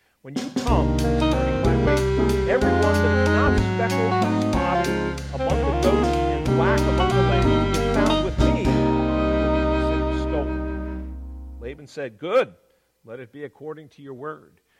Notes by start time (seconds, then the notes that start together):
0.36 snare
0.56 snare
0.67 C2 D#3 A#3 D4 D#4 G4, kick, ride
0.98 hi-hat pedal, ride
1.03 A#3
1.20 D#4, ride
1.31 C4, ride
1.53 G2
1.63 C2 G3 G#3 A#3 E4 G4, kick, ride
1.85 D4, kick
1.97 hi-hat pedal, ride
2.17 G#3 A#3 E4 G#4
2.29 hi-hat pedal, ride
2.50 C4, muted upright bass stroke
2.61 F2 G#3 C4 D#4 F4 G4, kick, ride
2.82 D4, ride
2.94 hi-hat pedal
3.15 C4
3.26 D#4, ride
3.46 A3 C4 D#4 F#4, kick
3.57 G#2 F#3, kick, ride
3.90 C#4, hi-hat pedal, ride
4.11 F#4
4.21 A3 C4 D#4 F#4, ride
4.41 ride
4.53 C#2 F3 C#4, kick, ride
4.75 F4
4.84 G#3 C4 D#4 F4, hi-hat pedal, ride
5.18 ride
5.39 C4
5.49 C#2 D#3 A#3, kick, ride
5.63 C#4
5.73 F4
5.83 A#3 B3 D#4 F4 G#4, hi-hat pedal, ride
6.03 F4, snare
6.13 ride
6.45 C2 G3 A#3 D4 D#4 G4, kick, ride
6.66 D4
6.77 D#4, hi-hat pedal, ride
6.98 F#4, ride
7.09 B1 G4, ride
7.32 F4
7.42 G1 A#3 D4 D#4 G4, kick, ride
7.65 G3
7.74 A#3, hi-hat pedal, ride
7.94 A#3 D4 D#4 G4, ride
8.06 D#4, ride
8.27 C#2
8.38 C2 C3 G3 A#3 D4 D#4, kick, snare
8.42 D#4
8.65 C2 C3 G3 A#3 C4 D#4, kick, crash
8.74 G4
8.82 C5
8.90 D#5
8.99 G5
9.09 C6
9.19 D#6
9.31 G6